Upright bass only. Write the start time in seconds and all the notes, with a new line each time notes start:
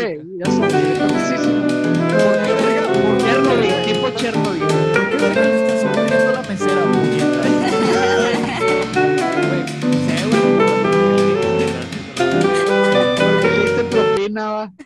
0.44 G1
0.84 muted upright bass stroke
0.94 D2
1.28 B1
1.36 A#1
1.45 B1
1.93 E2
2.44 A1
2.84 muted upright bass stroke
2.94 E1
3.34 muted upright bass stroke
3.44 F1
3.94 A#1
4.20 A#2
4.45 D#2
4.94 A#1
5.26 D#2
5.35 E2
5.44 A1
5.69 C#2
5.94 D2
6.33 A1
6.44 G1
6.93 B1
7.43 D2
7.76 A2
7.84 C#3
7.93 F#2
8.18 A#1
8.43 B1
8.93 F#1
9.43 D2
9.92 G1
10.42 C2
10.92 G2
11.32 muted upright bass stroke
11.42 F#2
11.92 F2
12.42 E2
12.92 B1
13.42 F#1
13.91 D2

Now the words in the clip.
sé, yo sé, Sí. se ve toxísima. ¿Por qué verga? ¿Por qué Chernobyl, verga tipo está- Chernobyl, güey. ¿Por qué verga le está sonriendo la mesera, puñetas? Que, güey, pues no sé, güey, me trajo la ¿Por comida. qué le dijiste gracias a la cajera? Porque le diste propina, va.